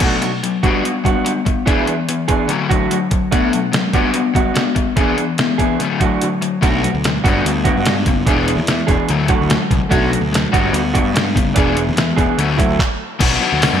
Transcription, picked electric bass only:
6.63 6.86 B1 medium
6.94 7.17 D2 medium
7.25 7.40 G1 medium
7.45 7.68 D2 medium
7.77 8.08 G2 medium
8.07 8.22 F#1 medium
8.27 8.58 E1 medium
8.57 8.81 E2 medium
8.88 8.96 E1 medium
9.10 9.33 D2 medium
9.41 9.57 D2 medium
9.71 9.79 C2 medium
9.92 10.16 B1 medium
10.21 10.45 D2 medium
10.54 10.70 G1 medium
10.73 10.97 D2 medium
11.03 11.38 G2 medium
11.36 11.52 F#1 medium
11.56 11.90 E1 medium
11.88 12.12 E2 medium
12.17 12.25 E1 medium
12.38 12.62 D2 medium
12.68 12.77 D2 medium
13.21 13.36 B1 loud
13.53 13.68 D2 medium
13.73 13.80 F#2 medium

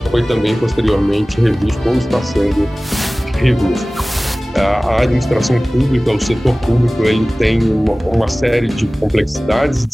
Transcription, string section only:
0.06 0.46 D4 medium
0.06 0.46 F4 medium
0.06 0.47 B4 loud
0.47 0.87 D4 medium
0.47 1.25 F4 medium
0.47 0.88 A4 loud
0.88 1.29 B3 medium
0.88 1.28 D4 medium
0.88 1.28 G4 medium
1.30 1.68 B3 medium
1.30 1.67 D4 medium
1.30 1.60 G4 medium
1.70 2.11 D4 medium
1.70 2.10 E4 medium
1.70 2.08 G4 loud
2.12 2.51 D4 medium
2.12 2.51 E4 medium
2.12 2.52 B4 loud
2.52 2.92 D4 medium
2.52 2.92 E4 medium
2.52 2.93 A4 medium
2.93 3.31 D4 medium
2.93 3.31 E4 medium
2.93 3.31 G4 medium
3.35 4.13 A3 medium
3.35 4.13 C4 medium
3.35 4.16 F4 loud
4.16 4.95 C4 medium
4.16 4.95 F4 medium
4.16 4.83 A4 loud
4.99 5.77 C4 medium
4.99 5.77 F4 medium
4.99 5.37 A4 loud
5.40 5.65 C5 medium
5.66 5.81 B4 medium
5.82 6.59 C4 medium
5.82 6.59 F4 medium
5.82 6.48 A4 medium
6.49 6.64 G4 medium
6.63 7.83 C4 medium
6.63 7.83 D4 medium
6.63 7.86 F4 medium

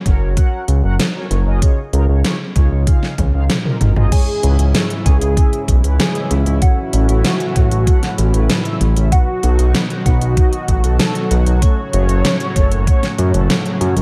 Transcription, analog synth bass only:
0.06 0.20 F#1 medium
0.21 0.36 F#1 medium
0.68 0.82 C#2 medium
0.84 0.98 F#1 medium
1.30 1.45 F#1 medium
1.46 1.61 F#1 medium
1.93 2.07 C#2 medium
2.09 2.23 C#2 medium
2.56 2.70 C#2 medium
2.71 2.86 C#2 medium
3.18 3.33 C#2 medium
3.34 3.48 C#2 medium
3.81 3.95 G#1 medium
3.97 4.11 G#1 medium
4.43 4.58 C#2 medium
4.59 4.73 C#2 medium
5.06 5.20 C#2 medium
5.21 5.36 C#2 medium
5.68 5.83 B1 medium
5.84 5.98 C#2 medium
6.31 6.45 C#2 medium
6.46 6.61 C#2 medium
6.93 7.08 A1 loud
7.09 7.23 A1 medium
7.56 7.70 A1 medium
7.71 7.86 A1 medium
8.18 8.33 A1 loud
8.34 8.48 A1 medium
8.81 8.95 A1 medium
8.96 9.11 A1 medium
9.43 9.58 B1 medium
9.59 9.73 B1 medium
10.06 10.20 B1 medium
10.21 10.36 B1 medium
10.68 10.83 A1 loud
10.84 10.98 B1 medium
11.31 11.45 B1 medium
11.46 11.61 B1 medium
11.93 12.08 F#1 medium
12.09 12.23 F#1 medium
12.56 12.70 F#1 medium
12.71 12.86 F#1 medium
13.19 13.33 F#2 loud
13.34 13.48 F#1 medium
13.81 13.95 F#2 medium
13.96 14.02 F#1 medium

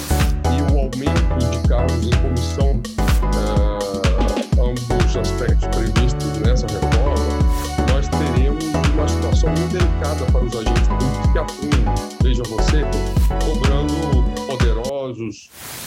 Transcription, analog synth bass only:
0.10 0.42 D2 loud
0.44 0.67 E2 medium
1.06 1.28 E2 loud
1.30 1.76 E2 medium
1.78 2.11 E2 loud
2.12 2.57 E2 loud
2.98 3.20 G#1 loud
3.22 3.76 G#1 medium
4.18 4.30 G#1 loud
4.90 5.12 F#1 loud
5.14 5.60 F#1 loud
5.62 5.94 F#1 loud
5.96 6.80 D2 loud
6.82 7.04 D2 loud
7.06 7.76 D2 loud
7.78 8.10 D2 loud
8.12 8.35 E2 medium
8.74 8.96 E2 loud
8.98 9.43 E2 loud
9.46 9.78 E2 loud
9.80 10.25 E2 loud
10.66 10.88 G#1 loud
10.90 11.44 G#1 loud
11.86 11.98 G#1 medium
12.58 12.80 F#1 loud
12.82 13.28 F#1 medium
13.30 13.63 F#1 loud
13.65 14.34 D2 loud

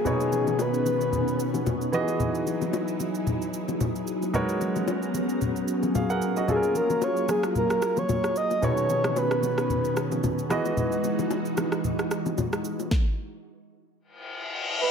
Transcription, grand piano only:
0.05 1.89 B2 medium
0.05 1.89 B3 medium
0.05 1.89 D#4 medium
0.05 1.90 G#4 medium
0.05 1.90 C#5 medium
1.92 4.03 E3 medium
1.92 4.03 B3 medium
1.92 4.03 F#4 medium
1.92 2.00 G4 medium
1.92 4.04 D#5 medium
2.00 4.07 G#4 medium
4.33 6.44 G#3 medium
4.33 6.44 D#4 medium
4.33 5.92 F#4 medium
4.33 5.92 A#4 medium
4.33 5.92 B4 medium
4.33 5.92 C#5 medium
5.95 6.09 G#4 medium
5.95 6.09 F5 medium
6.10 6.36 A#4 medium
6.10 6.35 F#5 medium
6.37 6.62 F#4 medium
6.37 6.62 D#5 medium
6.48 8.58 F#3 medium
6.48 8.59 C#4 medium
6.48 8.59 F4 medium
6.48 8.59 G#4 medium
6.48 6.56 A4 medium
6.56 8.63 A#4 medium
8.62 10.46 B2 medium
8.62 10.46 B3 medium
8.62 10.47 D#4 medium
8.62 10.47 G#4 medium
8.62 10.47 C#5 medium
10.49 12.60 E3 medium
10.49 12.60 B3 medium
10.49 12.61 F#4 medium
10.49 12.61 G#4 medium
10.49 12.61 D#5 medium

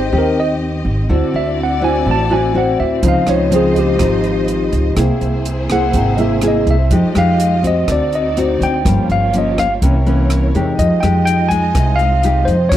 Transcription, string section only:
0.00 2.99 C4 medium
0.00 1.06 G4 medium
0.00 1.07 D#5 medium
1.10 3.01 E4 medium
1.10 3.01 F#4 medium
1.10 3.01 D5 medium
3.02 4.95 D#4 medium
3.02 4.95 F4 medium
3.02 4.95 C5 medium
3.02 4.94 D#5 medium
4.97 6.89 A#3 medium
4.97 6.90 E4 medium
4.97 6.89 G#4 medium
4.97 6.90 C5 medium
6.93 7.88 G#3 medium
6.93 7.87 F4 medium
6.93 7.88 G4 medium
6.93 7.88 D#5 medium
7.88 8.84 C4 medium
7.88 8.84 D#4 medium
7.88 8.84 F#4 medium
7.88 8.84 D5 medium
8.86 9.81 A#3 medium
8.86 9.81 F4 medium
8.86 9.81 G4 medium
8.86 9.81 C#5 medium
9.83 10.78 E4 medium
9.83 10.78 A#4 medium
9.83 10.78 C#5 medium
10.79 12.71 G#3 medium
10.79 12.70 D#4 medium
10.79 12.76 F4 medium
10.79 12.70 D#5 medium
12.69 12.76 A#3 medium
12.69 12.76 G#4 medium
12.69 12.76 C#5 medium

